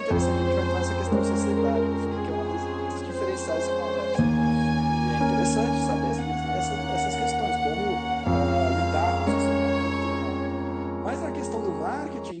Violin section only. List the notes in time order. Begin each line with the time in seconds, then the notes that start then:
Already playing: C#5
0.11 C5
1.12 A#4
2.13 G#4
3.14 C5
4.18 G#5
6.22 F#5
8.26 F5
9.28 C#5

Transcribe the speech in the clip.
interessante, a gente vai entrar nessa questão de sociedade, que eu falei que é uma das, dos diferenciais dessa conversa. E é interessante saber essa, essa, essas questões, como uh, lidar com a sociedade e tudo mais. Mas na questão do marketing,